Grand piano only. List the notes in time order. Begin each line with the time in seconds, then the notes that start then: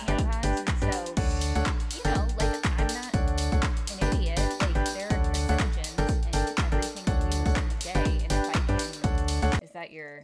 0.08 D4 G4 B4 G5
0.43 D4 G4 B4 G5
0.82 D4 G4 B4 G5
1.17 D4 A4 C#5 F#5
1.55 D4 A4 C#5 F#5
2.05 D4 A4 A#4 G5
2.40 D4 A4 A#4 G5
2.78 D4 A4 A#4 G5
3.14 D4 A4 C#5 F#5
3.52 D4 A4 C#5 F#5
4.01 D4 G4 B4 G5
4.37 D4 G4 B4 G5
4.75 D4 G4 B4 G5
5.10 D4 A4 C#5 F#5
5.49 D4 A4 C#5 F#5
5.98 D4 A4 A#4 G5
6.33 D4 A4 A#4 G5
6.72 D4 A4 A#4 G5
7.07 D4 A4 C#5 F#5
7.46 D4 A4 C#5 F#5
7.95 D4 G4 B4 G5
8.30 D4 G4 B4 G5
8.69 D4 G4 B4 G5
9.04 D4 A4 C#5 F#5
9.42 D4 A4 C#5 F#5